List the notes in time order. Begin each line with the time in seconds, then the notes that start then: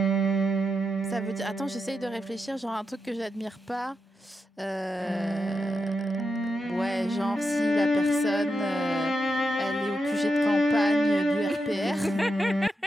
Already playing: G3
4.99 G3
6.18 A#3
6.60 B3
6.71 A#3
7.36 D4
8.39 D4
8.48 C4
9.89 C#4
10.07 D4
11.71 G3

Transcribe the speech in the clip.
Ça veut dire. Attends, j'essaye de réfléchir. Genre un truc que j'admire pas. Euh, Ouais, genre si la personne. euh, Elle est au QG de campagne du RPR.